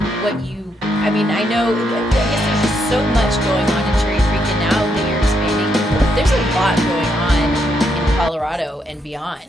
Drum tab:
CC |--------|x-------|--------|x-------|
HH |--------|-xxxxxxx|xxxxxxxx|-xxxxxxx|
TB |--------|--x---x-|--x---x-|--x---x-|
SD |--------|--o---o-|--o---oo|--o---oo|
BD |--------|o---o--o|o---o--o|o---o--o|